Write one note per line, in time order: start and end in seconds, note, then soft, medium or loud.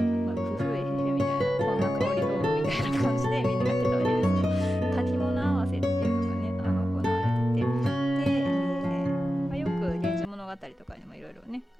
0.00 0.57 F#2 medium
0.00 0.56 A#3 medium
0.00 0.56 E4 medium
0.00 0.56 A#4 medium
0.00 0.36 D#5 medium
0.37 0.56 C#5 medium
0.59 2.77 C#3 medium
0.59 1.20 C#4 soft
0.59 1.58 F4 soft
0.59 0.97 C#5 soft
0.98 1.18 C#5 soft
1.20 2.98 C#4 medium
1.20 1.40 C#5 loud
1.40 1.60 B4 medium
1.59 2.16 F4 soft
1.59 1.80 A4 medium
1.79 2.39 G#3 medium
1.79 1.99 C#5 loud
2.01 2.20 C#5 loud
2.17 2.97 F4 soft
2.22 2.41 B4 loud
2.40 2.78 D#3 medium
2.40 2.62 A4 loud
2.64 2.82 C#5 medium
2.79 2.99 C#3 medium
2.83 3.02 C#5 loud
3.00 4.21 B2 medium
3.00 3.22 C#5 medium
3.24 3.42 A4 medium
3.44 3.62 C#5 medium
3.60 4.80 B3 medium
3.65 3.83 C#5 loud
3.85 4.03 C#5 medium
4.00 5.40 D#4 soft
4.05 4.23 A4 medium
4.22 5.41 F#2 medium
4.22 4.42 C#5 loud
4.44 5.03 D#5 loud
4.60 4.81 A4 soft
4.81 5.39 B3 medium
4.81 5.39 A4 soft
5.20 5.39 D#5 soft
5.42 6.63 F#2 medium
5.83 6.04 C#5 loud
6.02 7.81 A#3 medium
6.02 7.02 C#5 medium
6.64 7.22 F#2 medium
7.04 7.85 A4 loud
7.23 7.61 A#2 medium
7.61 7.83 B2 medium
7.84 8.44 C#3 medium
7.84 8.23 C#4 loud
8.26 9.45 C#4 loud
8.45 8.83 F3 medium
8.84 9.64 F3 soft
9.05 9.65 C#3 medium
9.66 10.23 F3 medium
9.66 10.03 G#4 soft
10.04 10.25 E4 loud